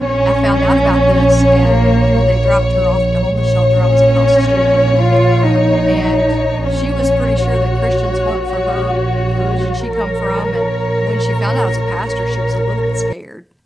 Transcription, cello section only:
0.05 1.66 C#4 medium
1.70 2.10 A#3 medium
3.74 4.94 C#4 medium
4.98 5.39 F4 medium
5.40 6.63 D#4 medium
6.62 7.44 C#4 soft
7.45 9.87 F#4 soft
9.90 13.13 A#4 soft

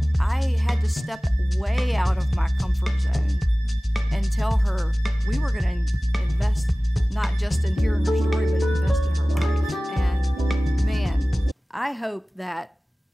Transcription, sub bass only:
0.00 0.92 D2 medium
1.24 1.60 C2 loud
1.66 3.37 C2 medium
3.42 3.78 A1 medium
3.84 5.55 A1 medium
5.60 5.96 A#1 medium
6.02 6.96 A#1 medium
6.96 7.46 A#1 medium
7.51 7.72 D2 medium
7.78 9.64 D2 loud
9.96 10.33 C2 loud
10.39 11.52 C2 medium

